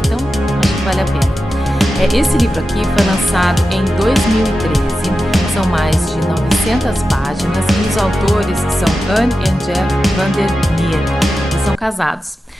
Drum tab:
HH |xxxxxxxxxxxxxxxx|xxxxxxxxxxxxxxxx|xxxxxxxxxxxxxxxx|xxxxxxxxxxxxxxxx|
SD |----o-------o---|----o-------o---|----o-------o---|----o-------o---|
BD |o---o---o---o---|o---o---o---o---|o---o---o---o---|o---o---o---o---|

HH |xxxxxxxxxxxxxxxx|
SD |----o-------o---|
BD |o---o---o---o---|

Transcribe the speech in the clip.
Então, acho que vale a pena. É, esse livro aqui foi lançado em 2013, são mais de 900 páginas e os autores são Anne e Jeff Vandermeer. Eles são casados.